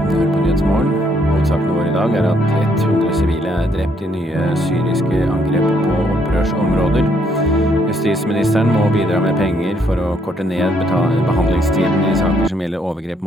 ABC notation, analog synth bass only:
X:1
M:4/4
L:1/16
Q:1/4=77
K:D
V:1 name="Analog synth bass" clef=bass
A,,, z G,,, A,,, z2 D,,2 z3 A,,3 A,, z | D,, z A,,, D,, z2 F,,2 B,,2 A,,, D,, z2 A,,,2 | A,,, z G,,, A,,, z2 D,,2 z3 A,,3 A,, z | D,, z A,,, D,, z2 F,,2 B,,2 A,,, D,, z2 A,,,2 |]